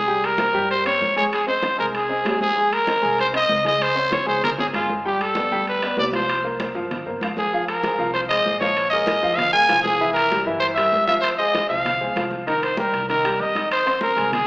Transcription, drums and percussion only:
0.23 high conga, high timbale
0.38 high conga, high timbale
0.54 high conga
0.70 high conga, high timbale
0.86 high conga, high timbale
1.02 high conga
1.17 high conga, high timbale
1.33 high conga, high timbale
1.48 high conga
1.63 high conga, high timbale
1.78 high conga
1.94 high conga, high timbale
2.10 high conga
2.25 high conga, high timbale, low timbale
2.41 high conga
2.57 high conga
2.72 high conga, high timbale
2.87 high conga, high timbale
3.03 high conga
3.19 high conga, high timbale
3.34 high conga, high timbale
3.49 high conga
3.65 high conga, high timbale
3.81 high conga, high timbale
3.97 high conga
4.12 high conga, high timbale
4.28 high conga
4.43 high conga, low conga, high timbale
4.58 high conga, low conga
4.73 high conga, high timbale
4.90 high conga
5.05 high conga
5.20 high conga, high timbale
5.35 high conga, high timbale
5.51 high conga
5.66 high conga, high timbale
5.81 high conga, high timbale
5.97 high conga, low timbale
6.13 high conga, high timbale
6.29 high conga, high timbale
6.45 high conga
6.60 high conga, high timbale
6.76 high conga
6.91 high conga, low conga, high timbale
7.07 high conga
7.21 high conga, high timbale
7.37 high conga
7.52 high conga
7.68 high conga, high timbale
7.83 high conga, high timbale
7.99 high conga
8.15 high conga, high timbale
8.31 high conga, high timbale
8.46 high conga
8.61 high conga, high timbale
8.77 high conga, high timbale
8.92 high conga
9.07 high conga, high timbale
9.24 high conga
9.38 high conga, low conga, high timbale
9.54 high conga
9.69 high conga, high timbale
9.85 high conga
10.01 high conga
10.16 high conga, high timbale
10.32 high conga, high timbale
10.47 high conga
10.62 high conga, high timbale
10.78 high conga, high timbale
10.93 high conga
11.08 high conga, high timbale
11.24 high conga, high timbale
11.39 high conga
11.55 high conga, high timbale
11.70 high conga
11.85 high conga, low conga, high timbale
12.01 high conga
12.16 high conga, high timbale
12.31 high conga
12.47 high conga, high timbale
12.63 high conga, high timbale
12.77 high conga
12.94 high timbale
13.09 high conga, high timbale
13.25 high conga, high timbale
13.40 high conga
13.55 high conga, high timbale
13.71 high conga, high timbale
13.85 high conga, high timbale
14.01 high conga
14.16 high conga, high timbale
14.33 high conga, low conga, high timbale

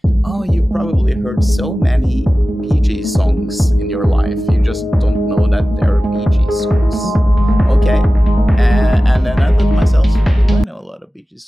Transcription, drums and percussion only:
0.04 kick, closed hi-hat
0.26 open hi-hat
0.37 snare
0.48 kick, snare, closed hi-hat
0.71 closed hi-hat, open hi-hat
0.93 kick, closed hi-hat
1.04 snare
1.15 closed hi-hat, open hi-hat
1.37 kick, snare, closed hi-hat
1.49 closed hi-hat
1.60 closed hi-hat, open hi-hat
1.82 kick, closed hi-hat
2.04 kick, closed hi-hat, open hi-hat
2.26 kick, snare, closed hi-hat
2.48 closed hi-hat, open hi-hat
2.60 snare
2.71 kick, closed hi-hat
2.93 closed hi-hat, open hi-hat
3.04 snare
3.15 kick, snare, closed hi-hat
3.37 closed hi-hat, open hi-hat
3.60 kick, closed hi-hat
3.82 open hi-hat
3.93 snare
4.04 kick, snare, closed hi-hat
4.26 closed hi-hat, open hi-hat
4.48 kick, closed hi-hat
4.60 snare
4.71 closed hi-hat, open hi-hat
4.93 kick, snare, closed hi-hat
5.04 closed hi-hat
5.15 closed hi-hat, open hi-hat
5.37 kick, closed hi-hat
5.59 kick, closed hi-hat, open hi-hat
5.82 kick, snare, closed hi-hat
6.04 closed hi-hat, open hi-hat
6.15 snare
6.26 kick, closed hi-hat
6.48 closed hi-hat, open hi-hat
6.60 snare
6.71 kick, snare, closed hi-hat
6.93 closed hi-hat, open hi-hat
7.15 kick, closed hi-hat
7.37 open hi-hat
7.48 snare
7.60 kick, snare, closed hi-hat
7.82 closed hi-hat, open hi-hat
8.04 kick, closed hi-hat
8.15 snare
8.26 closed hi-hat, open hi-hat
8.48 kick, snare, closed hi-hat
8.60 closed hi-hat
8.71 closed hi-hat, open hi-hat
8.93 kick, closed hi-hat
9.15 kick, closed hi-hat, open hi-hat
9.37 kick, snare, closed hi-hat
9.60 closed hi-hat, open hi-hat
9.71 snare
9.82 kick, closed hi-hat
10.04 closed hi-hat, open hi-hat
10.15 snare
10.26 kick, snare, closed hi-hat
10.48 closed hi-hat, open hi-hat

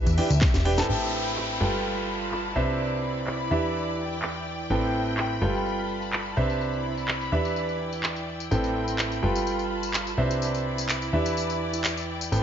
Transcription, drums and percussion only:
0.07 closed hi-hat, tambourine
0.18 open hi-hat
0.30 closed hi-hat, tambourine
0.41 kick, snare, clap, tambourine
0.54 snare, closed hi-hat, tambourine
0.65 open hi-hat
0.78 snare, closed hi-hat, tambourine
1.37 clap
2.32 clap
3.27 clap
3.64 tambourine
4.11 tambourine
4.22 clap, tambourine
4.35 tambourine
4.59 tambourine
4.70 tambourine
4.83 tambourine
5.07 tambourine
5.17 clap, tambourine
5.31 tambourine
5.54 tambourine
5.66 tambourine
5.78 tambourine
6.02 tambourine
6.13 clap, tambourine
6.26 tambourine
6.50 tambourine
6.61 tambourine
6.74 tambourine
6.97 tambourine
7.08 clap, tambourine
7.21 tambourine
7.45 tambourine
7.56 tambourine
7.69 tambourine
7.93 tambourine
8.03 clap, tambourine
8.16 tambourine
8.40 tambourine
8.52 tambourine
8.64 tambourine
8.88 tambourine
8.99 clap, tambourine
9.12 tambourine
9.36 tambourine
9.47 tambourine
9.59 tambourine
9.83 tambourine
9.94 clap, tambourine
10.07 tambourine
10.31 tambourine
10.42 tambourine
10.54 tambourine
10.78 tambourine
10.89 clap, tambourine
11.02 tambourine
11.26 tambourine
11.37 tambourine
11.50 tambourine
11.73 tambourine
11.84 clap, tambourine
11.97 tambourine
12.21 tambourine
12.32 tambourine

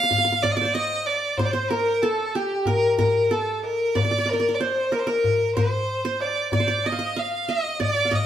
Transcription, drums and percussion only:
0.11 darbuka dum
0.44 darbuka dum
1.06 darbuka tek
1.38 darbuka dum
1.71 darbuka tek
2.02 darbuka ka
2.50 darbuka ka
2.66 darbuka dum
2.83 darbuka ka
2.98 darbuka dum
3.15 darbuka ka
3.64 darbuka tek
3.96 darbuka dum
4.27 darbuka tek
4.60 darbuka tek
4.75 darbuka ka
4.92 darbuka tek
5.08 darbuka ka
5.24 darbuka dum
5.57 darbuka dum
5.72 darbuka ka
6.20 darbuka tek
6.52 darbuka dum
6.84 darbuka tek
7.16 darbuka ka
7.65 darbuka ka
7.81 darbuka dum
8.12 darbuka dum

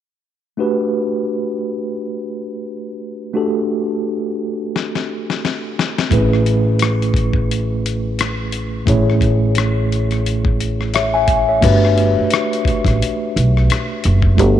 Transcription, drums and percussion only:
4.76 snare
4.95 snare
5.30 snare
5.45 snare
5.79 snare
5.98 snare
6.11 kick, closed hi-hat
6.33 cross-stick
6.46 closed hi-hat
6.79 cross-stick, closed hi-hat
7.02 closed hi-hat
7.14 kick, closed hi-hat
7.33 kick
7.51 closed hi-hat
7.86 closed hi-hat
8.19 cross-stick, closed hi-hat
8.52 closed hi-hat
8.87 kick, closed hi-hat
9.10 cross-stick
9.21 kick, closed hi-hat
9.55 cross-stick, closed hi-hat
9.92 closed hi-hat
10.11 cross-stick, closed hi-hat
10.26 closed hi-hat
10.45 kick
10.60 closed hi-hat
10.81 cross-stick
10.94 cross-stick, closed hi-hat
11.28 kick, closed hi-hat
11.62 kick, closed hi-hat, crash
11.85 cross-stick
11.98 closed hi-hat
12.31 cross-stick, closed hi-hat
12.53 closed hi-hat
12.65 kick, closed hi-hat
12.85 kick, cross-stick, closed hi-hat
13.02 closed hi-hat
13.37 closed hi-hat
13.57 cross-stick
13.70 cross-stick, closed hi-hat
14.04 closed hi-hat
14.22 kick
14.38 kick, closed hi-hat

